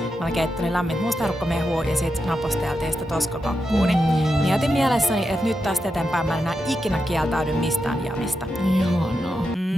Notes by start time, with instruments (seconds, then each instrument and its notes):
Already playing: upright bass A#1
0.11 violin A#4
0.24 upright bass F1, steel-string acoustic guitar D3 F3 A#3 D4, violin A4
0.29 steel-string acoustic guitar A4
0.59 steel-string acoustic guitar D3 F3 A#3 D4 A4
0.87 upright bass A#1, steel-string acoustic guitar D#3 F#3 C4 D#4 A#4, violin C5
1.18 upright bass C2, steel-string acoustic guitar D#3 F#3 A#4
1.22 steel-string acoustic guitar C4 D#4, violin D5
1.41 violin D#5
1.49 upright bass D2, steel-string acoustic guitar D#3 F#3
1.54 steel-string acoustic guitar C4 D#4 A#4
1.82 upright bass C2, steel-string acoustic guitar D#3 F#3 C4 D#4 A#4, violin C5
2.05 violin A#4
2.14 upright bass A#1, steel-string acoustic guitar D3 F3 A#3 D4 G#4
2.33 muted upright bass stroke
2.46 upright bass G#1, steel-string acoustic guitar D3 F3 A#3 D4 G#4
2.77 upright bass F1, steel-string acoustic guitar D3 F3 A#3 D4 G#4
2.96 muted upright bass stroke
3.08 upright bass A#1, steel-string acoustic guitar D3 F3 A#3 D4
3.12 steel-string acoustic guitar G#4
3.41 upright bass C2, steel-string acoustic guitar C3 G3 A#3 E4 G4, violin D5
3.63 violin E5
3.72 upright bass D2, steel-string acoustic guitar C3 G3 A#3 E4 G4
3.94 violin G5
4.04 upright bass E2, steel-string acoustic guitar C3 G3 A#3 E4 G4
4.25 violin E5
4.36 upright bass G2, steel-string acoustic guitar C3 G3 A#3 G4
4.40 steel-string acoustic guitar E4
4.67 upright bass F2, steel-string acoustic guitar F3 G3 C4 F4 A4, violin F5
4.87 muted upright bass stroke
4.98 upright bass A2, steel-string acoustic guitar F3 G3 C4 F4 A4
5.03 violin D#5
5.22 violin D5
5.29 upright bass G2, steel-string acoustic guitar F3 G3 C4 F4 A4
5.34 violin C5
5.61 upright bass F2, steel-string acoustic guitar F3 G3 C4 F4 A4
5.94 upright bass D2, steel-string acoustic guitar D3 A3 C4 F#4 A4, violin C5
6.25 upright bass A#1, steel-string acoustic guitar D3 A3 C4 F#4 A4, violin D5
6.47 violin D5
6.57 upright bass A1, steel-string acoustic guitar D3 A3 C4 F#4 A4
6.89 upright bass C2, steel-string acoustic guitar D3 A3 C4 F#4 A4, violin C5
7.10 violin A#4
7.20 upright bass A#1, steel-string acoustic guitar D3 F3 A#3 D4 G#4
7.52 upright bass G#1, steel-string acoustic guitar D3 F3 A#3 D4 G#4
7.83 upright bass C2, steel-string acoustic guitar D3 F3 A#3 D4 G#4
8.15 upright bass D2, steel-string acoustic guitar D3 F3 A#3 D4 G#4
8.46 upright bass D#2, steel-string acoustic guitar D#3 F#3 A#3 F4, violin C5
8.78 upright bass F2, steel-string acoustic guitar D#3 F#3 A#3 F4, violin D5
9.01 violin C5
9.10 upright bass F#2, steel-string acoustic guitar D#3 F#3 A#3 F4
9.33 violin A#4
9.42 upright bass F2, steel-string acoustic guitar D#3 F#3 A#3 F4